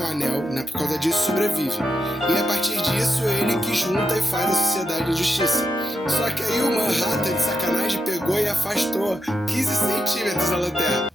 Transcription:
0.00 0.14 G1 medium
0.22 0.59 A#3 soft
0.22 0.59 C4 soft
0.22 0.60 D#4 medium
0.75 1.21 F2 medium
1.10 1.60 C4 medium
1.10 1.60 F4 medium
1.10 1.60 G#4 medium
1.10 1.60 D#5 medium
1.28 1.66 G#3 soft
1.28 1.65 D#4 soft
1.28 1.66 F4 medium
1.65 1.81 G#3 medium
1.65 1.80 D#4 medium
1.65 1.81 F4 medium
1.65 1.80 C5 medium
1.80 2.27 C2 medium
1.80 2.15 A#3 medium
1.80 2.15 D#4 medium
1.80 2.15 G4 medium
1.80 2.15 D5 medium
2.21 2.68 D#4 medium
2.21 2.68 G#4 medium
2.21 2.68 C5 loud
2.21 2.69 F5 loud
2.33 2.71 G#3 soft
2.33 2.71 D#4 soft
2.33 2.72 F4 medium
2.75 2.89 C4 medium
2.75 2.90 F4 medium
2.75 2.90 G#4 medium
2.75 2.90 D#5 medium
2.86 3.33 C2 medium
2.86 3.33 C3 medium
3.26 3.74 D#4 medium
3.26 3.74 G#4 medium
3.26 3.75 C5 medium
3.26 3.74 F5 medium
3.41 3.79 G#3 soft
3.41 3.79 D#4 soft
3.41 3.79 F4 medium
3.79 3.94 A#3 medium
3.79 3.94 D#4 medium
3.79 3.94 G4 medium
3.79 3.94 D5 medium
3.95 4.41 C2 medium
3.95 4.12 C4 medium
3.95 4.13 F4 medium
3.95 4.12 G#4 medium
3.95 4.12 D#5 medium
4.32 4.81 F4 medium
4.32 4.81 C5 loud
4.32 4.81 D#5 medium
4.32 4.81 G5 loud
4.46 4.84 G#3 soft
4.46 4.85 D#4 soft
4.46 4.85 F4 medium
4.85 5.00 D#4 medium
4.85 5.01 G#4 medium
4.85 5.01 C5 medium
4.85 5.00 F5 medium
4.99 5.46 C2 medium
5.39 5.87 C4 medium
5.39 5.88 G4 medium
5.39 5.87 A#4 medium
5.39 5.87 D5 loud
5.53 5.91 A#3 soft
5.53 5.91 C4 soft
5.53 5.92 D#4 medium
5.93 6.08 G3 medium
5.93 6.08 C4 medium
5.93 6.08 D#4 medium
5.93 6.08 A#4 medium
6.06 6.53 G1 medium
6.11 6.27 A#3 medium
6.11 6.27 D#4 medium
6.11 6.27 G4 medium
6.11 6.26 C5 medium
6.47 6.95 G3 medium
6.47 6.95 C4 medium
6.47 6.95 D#4 medium
6.47 6.95 A#4 medium
6.60 6.98 A#3 soft
6.60 6.98 C4 soft
6.60 6.98 D#4 medium
7.01 8.72 A#3 medium
7.01 8.72 D#4 medium
7.01 8.72 G4 medium
7.01 8.72 C5 loud
7.12 7.59 G1 medium
7.67 8.05 A#3 soft
7.67 8.05 C4 soft
7.67 8.05 D#4 medium
8.21 8.67 G1 medium
8.75 9.12 A#3 soft
8.75 9.12 C4 soft
8.75 9.13 D#4 medium
9.28 9.74 G#2 medium
9.66 10.14 C4 medium
9.66 10.14 F#4 medium
9.66 10.14 G#4 medium
9.66 10.14 D#5 medium
9.81 10.19 G#3 medium
9.81 10.19 C4 soft
9.81 10.19 F#4 medium
10.19 10.35 G#3 medium
10.19 10.36 D#4 medium
10.19 10.36 F#4 medium
10.19 10.36 C5 medium
10.35 10.81 D#2 medium
10.35 10.53 A#3 medium
10.35 10.54 D#4 medium
10.35 10.54 F#4 medium
10.35 10.54 D5 medium
10.74 11.09 D#4 medium
10.74 11.09 G#4 medium
10.74 11.09 C5 medium
10.74 11.09 F5 loud
10.88 11.09 G#3 soft
10.88 11.09 C4 soft
10.88 11.09 F#4 soft

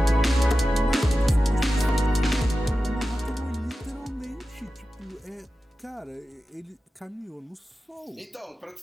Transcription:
0.00 0.26 A1 loud
0.00 0.39 A3 medium
0.00 0.40 C#4 medium
0.00 0.42 E4 medium
0.00 0.44 G#4 medium
0.00 0.45 B4 loud
0.00 0.96 C#5 medium
0.00 1.26 C#5 medium
0.00 1.26 G#5 medium
0.00 1.26 B5 medium
0.07 closed hi-hat medium
0.25 0.61 B1 loud
0.25 snare loud
0.25 closed hi-hat medium
0.39 0.91 A3 medium
0.39 0.91 C#4 medium
0.39 0.92 E4 medium
0.39 closed hi-hat medium
0.44 0.93 G#4 medium
0.44 0.94 B4 medium
0.51 closed hi-hat soft
0.51 high bongo medium
0.59 0.93 E1 medium
0.59 closed hi-hat medium
0.76 closed hi-hat medium
0.92 1.26 A3 medium
0.92 1.26 C#4 medium
0.92 1.27 E4 medium
0.92 1.27 G#4 medium
0.92 1.27 C#5 medium
0.92 snare loud
0.92 closed hi-hat medium
1.03 kick loud
1.03 closed hi-hat soft
1.03 high bongo medium
1.11 1.27 A1 medium
1.11 closed hi-hat medium
1.25 3.04 G#1 medium
1.25 1.76 G#3 medium
1.25 1.78 B3 medium
1.25 4.03 B3 medium
1.25 1.79 D#4 medium
1.25 4.03 F#5 medium
1.25 4.03 A#5 medium
1.25 kick loud
1.25 closed hi-hat medium
1.30 1.79 F#4 medium
1.30 1.80 A#4 medium
1.46 closed hi-hat medium
1.63 snare loud
1.63 closed hi-hat medium
1.77 2.29 G#3 medium
1.77 2.30 B3 medium
1.77 2.31 D#4 medium
1.77 closed hi-hat medium
1.82 2.32 F#4 medium
1.82 2.33 A#4 medium
1.89 high bongo medium
1.98 closed hi-hat medium
2.15 closed hi-hat medium
2.24 snare soft
2.31 2.63 G#3 medium
2.31 2.65 B3 medium
2.31 2.65 D#4 medium
2.31 2.66 F#4 medium
2.31 2.66 B4 medium
2.31 snare loud
2.31 closed hi-hat medium
2.41 kick loud
2.41 closed hi-hat soft
2.41 high bongo medium
2.50 closed hi-hat medium
2.64 3.15 G#3 medium
2.64 3.16 B3 medium
2.64 3.17 D#4 medium
2.64 kick loud
2.64 closed hi-hat medium
2.69 3.18 F#4 medium
2.69 3.19 A#4 medium
2.85 closed hi-hat medium
3.02 3.38 A#1 loud
3.02 snare loud
3.02 closed hi-hat medium
3.16 3.68 G#3 medium
3.16 3.69 B3 medium
3.16 3.70 D#4 medium
3.16 closed hi-hat medium
3.21 3.71 F#4 medium
3.21 3.71 A#4 medium
3.28 high bongo medium
3.37 3.70 D#2 medium
3.37 closed hi-hat medium
3.54 closed hi-hat medium
3.70 4.03 G#3 medium
3.70 4.04 B3 medium
3.70 4.04 D#4 medium
3.70 4.04 F#4 medium
3.70 4.05 B4 medium
3.70 snare loud
3.70 closed hi-hat medium
3.80 kick medium
3.80 closed hi-hat soft
3.80 high bongo medium
3.89 closed hi-hat medium
4.03 5.81 A1 medium
4.03 4.54 A3 medium
4.03 4.55 C#4 medium
4.03 4.56 E4 medium
4.03 6.81 C#5 medium
4.03 6.81 G#5 medium
4.03 6.81 B5 medium
4.03 kick loud
4.03 closed hi-hat medium
4.08 4.57 G#4 medium
4.08 4.58 B4 medium
4.24 closed hi-hat medium
4.41 snare loud
4.41 closed hi-hat medium
4.55 5.07 A3 medium
4.55 5.08 C#4 medium
4.55 5.08 E4 medium
4.55 closed hi-hat medium
4.60 5.09 G#4 medium
4.60 5.10 B4 medium
4.67 high bongo medium
4.76 closed hi-hat medium
4.93 closed hi-hat medium
5.02 snare soft
5.09 5.40 A3 medium
5.09 5.42 C#4 medium
5.09 5.43 E4 medium
5.09 5.43 G#4 medium
5.09 5.44 C#5 medium
5.09 snare loud
5.09 closed hi-hat medium
5.19 kick loud
5.19 closed hi-hat soft
5.19 high bongo medium
5.28 closed hi-hat medium
5.41 5.93 A3 medium
5.41 5.94 C#4 medium
5.41 5.95 E4 medium
5.41 kick loud
5.41 closed hi-hat medium
5.46 5.96 G#4 medium
5.46 5.96 B4 medium
5.62 closed hi-hat medium
5.71 closed hi-hat soft
5.79 6.16 B1 medium
5.79 snare loud
5.79 closed hi-hat medium
5.95 6.27 A3 medium
5.95 6.29 C#4 medium
5.95 6.30 E4 medium
5.95 6.30 G#4 medium
5.95 6.31 B4 medium
5.95 closed hi-hat medium
6.06 closed hi-hat soft
6.06 high bongo medium
6.14 6.47 E1 medium
6.14 closed hi-hat medium
6.28 6.80 A3 medium
6.28 6.81 C#4 medium
6.28 6.81 E4 medium
6.28 kick medium
6.28 closed hi-hat medium
6.33 6.82 G#4 medium
6.33 6.83 B4 medium
6.40 closed hi-hat soft
6.49 snare loud
6.49 closed hi-hat medium
6.58 kick medium
6.58 closed hi-hat soft
6.58 high bongo medium
6.66 6.82 A1 medium
6.66 snare soft
6.66 closed hi-hat medium

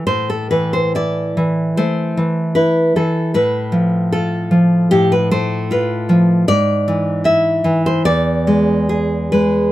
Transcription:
0.07 1.73 A2 medium
0.07 0.28 C5 medium
0.30 0.50 A4 medium
0.51 1.36 E3 medium
0.51 0.72 B4 medium
0.73 0.95 C5 medium
0.95 2.17 E4 soft
0.95 1.74 D5 medium
1.37 2.16 E3 soft
1.77 2.97 A3 soft
1.77 2.54 C5 medium
2.17 2.95 E3 medium
2.55 3.35 E4 medium
2.55 2.94 B4 medium
2.96 3.36 E3 soft
2.96 3.34 A4 medium
3.34 4.87 A2 medium
3.34 4.10 B4 medium
3.72 4.50 F3 medium
4.12 5.32 F4 soft
4.12 4.88 A4 medium
4.51 5.72 F3 medium
4.91 6.45 A2 medium
4.91 5.12 G4 medium
5.12 5.31 B4 medium
5.31 6.49 A3 medium
5.31 5.70 C5 medium
5.71 6.48 F4 medium
5.71 6.46 B4 medium
6.09 6.47 F3 medium
6.48 7.99 G#2 medium
6.48 7.22 D5 medium
6.88 7.63 E3 medium
7.24 8.03 E4 medium
7.24 7.81 E5 medium
7.64 8.04 E3 medium
7.86 8.05 C5 medium
8.05 9.71 E2 medium
8.05 9.28 D5 loud
8.47 9.31 G#3 medium
8.89 9.71 G#4 medium
9.32 9.71 G#3 soft
9.32 9.71 B4 medium

